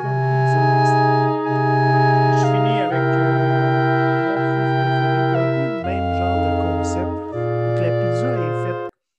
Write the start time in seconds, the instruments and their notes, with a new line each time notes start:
0.00 bass clarinet C3, soprano saxophone G#5
0.50 tenor saxophone D#4, clarinet G#4
1.45 bass clarinet C3, soprano saxophone G#5
1.92 tenor saxophone D#4, clarinet G#4
2.44 soprano saxophone F5
2.90 bass clarinet C3, tenor saxophone E4, clarinet A#4, soprano saxophone G5
3.39 tenor saxophone E4, clarinet A#4
4.35 bass clarinet C3, soprano saxophone G5
4.85 tenor saxophone E4, clarinet A#4
5.35 soprano saxophone E5
5.82 bass clarinet F2, soprano saxophone F5
6.32 tenor saxophone D#4, clarinet G#4
7.32 bass clarinet A#2, tenor saxophone F4, clarinet G#4, soprano saxophone D5
7.84 tenor saxophone F4, clarinet G#4
8.36 soprano saxophone C5